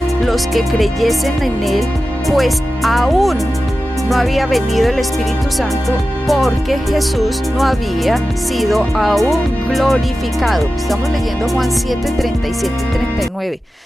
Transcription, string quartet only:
Already playing: D#3 G#3 C4 F4
3.11 C4 G4
7.73 D#3 A#3 F4
10.05 C4
12.35 C3 G3 A#3 D#4

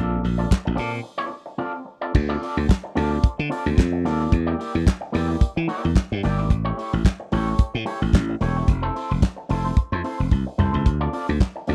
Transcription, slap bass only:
Already playing: A#1
0.24 A#1
0.67 A#1
0.79 A#2
2.15 D2
2.57 D2
2.97 D2
3.39 D3
3.66 D2
3.78 F2
4.06 D#2
4.33 E2
4.75 E2
5.15 E2
5.42 muted slap bass stroke
5.57 E3
5.85 E2
6.12 G2
6.25 G1
6.39 G#1
6.51 A1
6.93 A1
7.33 A1
7.75 A2
8.02 A1
8.14 A1
8.41 E1
8.68 F1
9.11 F1
9.50 F1
9.92 F2
10.20 F1
10.32 C2
10.59 C2
10.74 C#2
10.86 D2
11.29 D2
11.69 D2

